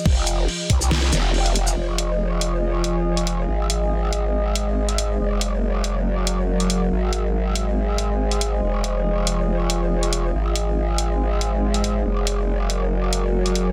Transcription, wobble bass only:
X:1
M:4/4
L:1/8
Q:"Swing 16ths" 1/4=140
K:Fphr
V:1 name="Wobble bass" clef=bass
F,,,2 z C,,2 F,,,3 | F,,,8 | A,,,8 | G,,,8 |
A,,,8 | F,,,8 | A,,,8 | G,,,8 |]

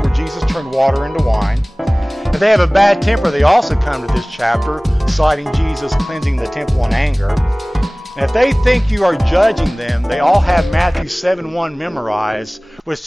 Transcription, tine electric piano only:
X:1
M:4/4
L:1/16
Q:"Swing 16ths" 1/4=131
K:Dm
V:1 name="Tine electric piano"
[_G_AB_c]3 [B,GAc] z3 [B,GA_e] [GABc]3 [B,GA^c] z3 [=E,=CDE] | [CDEF]3 [E,CDF] z3 [E,CDA] [F,CDF]3 [E,CDG] z3 [E,CDE] | [FGAB]3 [A,FGB] z3 [A,FGd] [FGAB]3 [A,FGc] z3 [^G,E^F^G] | [E^F^GA]3 [^G,EFA] z3 [G,EF^c] [EFGA]3 [G,EF=B] z3 [G,EFG] |
[_G_AB_c]3 [B,GAc] z3 [B,GA_e] [GABc]3 [B,GA^c] z3 [=E,=CDE] | [CDEF]3 [E,CDF] z3 [E,CDA] [F,CDF]3 [E,CDG] z3 [E,CDE] | [GA]3 [A,FGB] z3 [A,FGd] [FGAB]3 [A,FGc] z4 |]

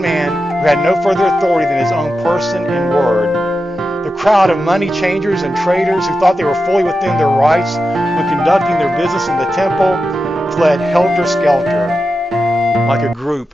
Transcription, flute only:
X:1
M:12/8
L:1/16
Q:3/8=91
K:Fmix
V:1 name="Flute"
z2 a2 f6 g2 f6 d6 | c12 z12 | z2 a2 f3/2 b/2 a2 g2 f4 g2 g4 f2 f2 | a4 g2 f4 a2 g8 z4 |
z2 e2 f2 d4 e2 f4 f8 |]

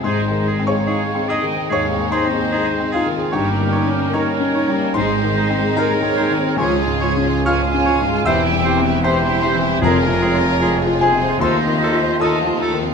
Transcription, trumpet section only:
X:1
M:4/4
L:1/16
Q:1/4=74
K:Fm
V:1 name="Trumpet section"
c3 d3 e2 d2 c4 F2 | G4 B4 c4 B4 | A4 f4 =e4 c4 | B6 A2 c4 e2 z2 |]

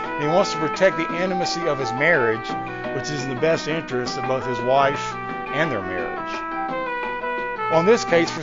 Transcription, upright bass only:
X:1
M:4/4
L:1/8
Q:1/4=172
K:Bm
V:1 name="Upright bass" clef=bass
=C,,3 G,,3 A,,2- | A,,3 E,,3 B,,,2- | B,,,3 F,,3 E,,2- | [K:Em] E,,3 B,,,3 z2 |
z3 A,,2 F,, E,,2- | E,,3 B,,,3 B,,,2 |]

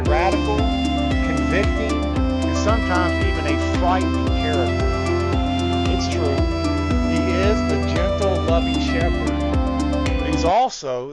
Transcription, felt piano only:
X:1
M:4/4
L:1/8
Q:1/4=114
K:Ddor
V:1 name="Felt piano"
F D C D C D F D | C E C E G E C E | C F G F C F C F | E D B, D B, G d G |
C D F D C D C D |]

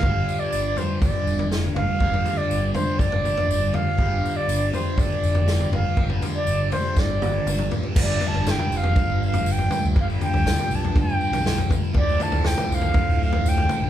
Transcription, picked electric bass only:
X:1
M:4/4
L:1/16
Q:1/4=121
K:Gmix
V:1 name="Picked electric bass" clef=bass
G,,,2 z2 G,,,2 z2 G,,, z F,,,4 G,,, z | G,,,2 z2 G,,,2 z2 G,,,4 G,,,2 z2 | G,,,2 z2 G,,,2 z2 G,,, z F,,,4 G,,, z | G,,,2 z2 G,,,2 z2 G,,,4 G,,,2 z2 |
G,,,2 z G,,,2 z F,,,2 z G,,,3 G,,,2 z D,, | G,,,2 z D,,2 z B,,,2 z G,, z B,,,3 A,,, z | D,,,2 z D,,,2 z C,,2 z D,,,3 D,,,2 z A,,, |]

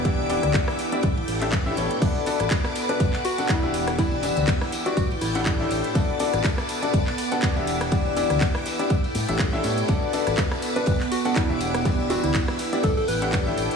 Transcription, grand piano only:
X:1
M:4/4
L:1/16
Q:"Swing 16ths" 1/4=122
K:Bm
V:1 name="Grand piano"
[E,B,DEGd]2 [E,B,DEGd]4- [E,B,DEGd] [B,DEGd] z3 [A,,A,DEGe] z [A,,A,DEGe] [B,,A,DEGc]2 | [B,,B,DFAd]2 [B,,B,DFAd]4- [B,,B,DFAd] [B,,B,DFAd] z3 [B,,B,DFAf] [E,B,A] [E,B,DEGe]3 | [E,B,DEGd]2 [E,B,DEGd]4- [E,B,DEGd] [B,DEGd] z3 [A,,A,DEGf] [A,,A,DEd] [A,,A,DEGe]3 | [B,,B,DFAd]2 [B,,B,DFAd]4- [B,,B,DFAd] [B,,B,DFAd] z3 [B,,B,DFAf] [E,DFAd] [E,B,DEGe]3 |
[E,B,DEGd]2 [E,B,DEGd]4- [E,B,DEGd] [B,DEGd] z3 [A,,A,DEGe] z [A,,A,DEGe] [B,,A,DEGc]2 | [B,,B,DFAd]2 [B,,B,DFAd]4- [B,,B,DFAd] [B,,B,DFAd] z3 [B,,B,DFAf] [E,B,DFd] [E,B,DEGe]3 | [E,B,DEGd]2 [E,B,DEGd]4- [E,B,DEGd] [B,DEGd] z3 [A,,A,DEGf] [A,,A,DEGd] [A,,A,DEGe]3 |]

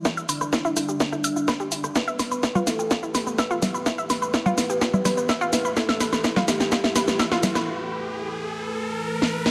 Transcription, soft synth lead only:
X:1
M:4/4
L:1/8
Q:1/4=126
K:G
V:1 name="Soft synth lead"
E D6- D | B3 A3 B2- | B B6- B | A3 G3 E2 |
z8 |]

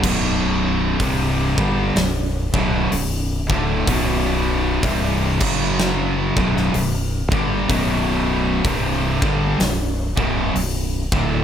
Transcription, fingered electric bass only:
X:1
M:4/4
L:1/8
Q:"Swing" 1/4=63
K:Bm
V:1 name="Fingered electric bass" clef=bass
B,,,,2 =C,,, G,,, B,,,, B,,,, B,,,, D,,, | B,,,,2 =C,,, F,,,2 B,,,, B,,,, G,,, | B,,,,2 =C,,, G,,, B,,,, B,,,, B,,,, D,,, |]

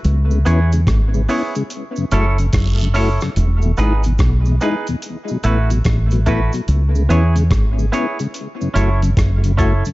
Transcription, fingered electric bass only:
X:1
M:4/4
L:1/16
Q:"Swing 16ths" 1/4=72
K:F#dor
V:1 name="Fingered electric bass" clef=bass
C,,2 E,,2 G,,,2 z4 F,,,2 F,,,3 z | E,,,2 G,,,2 B,,,2 z4 A,,,2 A,,,3 z | C,,2 E,,2 G,,,2 z4 F,,,2 F,,,3 z |]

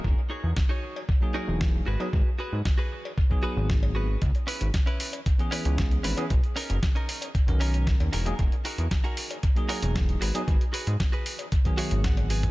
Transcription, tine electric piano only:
X:1
M:4/4
L:1/16
Q:1/4=115
K:G#m
V:1 name="Tine electric piano"
z8 z [F,A,DG]4- [F,A,DG] z [F,B,DG] | z8 z [F,B,DG]6 z | z8 z [E,B,CG]6 [E,B,CG] | z8 z [D,B,CA]4- [D,B,CA] z [F,A,DG] |
z8 z [F,A,DG]4- [F,A,DG] z [F,B,DG] | z8 z [D,F,B,G]6 z |]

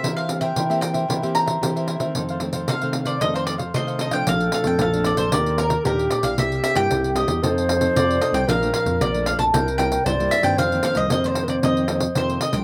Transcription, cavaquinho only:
X:1
M:4/4
L:1/16
Q:1/4=114
K:Bb
V:1 name="Cavaquinho"
[=EBc=e] [Bce] z [Bce] [EBce] [Bce] z [Bce] [EBce] [Bce]2 [Bce]2 [Bce] [EBce] [Bce] | [EAcf] [Acf] z [Acf] [EAcf] [Acf] z [Acf] [EAcf] [Acf]2 [Acf]2 [Acf] [EAcf] [Acf] | z16 | z16 |
z16 | z16 |]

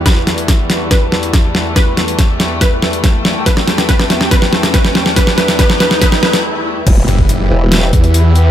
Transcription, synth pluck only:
X:1
M:4/4
L:1/8
Q:1/4=141
K:Em
V:1 name="Synth pluck"
B3 z B3 z | B3 z B3 z | B2 B2 B2 B2 | B B B B B B z2 |
z8 |]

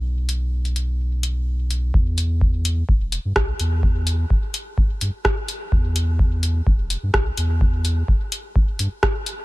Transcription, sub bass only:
X:1
M:4/4
L:1/16
Q:"Swing 16ths" 1/4=127
K:Bphr
V:1 name="Sub bass" clef=bass
B,,,16 | E,,8 E,,,3 G,, B,,, z E,,2- | E,,4 E,,, z4 z G,, z4 z | E,,8 E,,,3 G,, B,,, z E,,2- |
E,,4 E,,, z4 z G,, z4 z |]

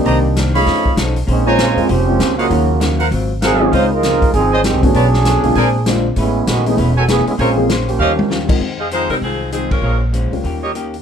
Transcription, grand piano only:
X:1
M:4/4
L:1/8
Q:"Swing" 1/4=196
K:Bbdor
V:1 name="Grand piano"
[E,B,CG=d]2 z [F,=A,_DE_A]3 z2 | z [A,B,CDF] z [A,B,CDF] z [A,B,CDF] z2 | [_G,B,DEF] z6 [E,A,CDF] | z6 z [=D,=A,_C_D_G] |
z3 [=D,A,B,CF] z2 [D,A,B,CF] z | z3 [=E,=A,=B,^C^G] z2 [E,A,B,CG] z | z [F,B,CDA] z4 z [F,A,CEB] | [K:Fm] z3 [A,CEG] z2 [A,CEA] z |
z3 [G,B,DF]3 z2 |]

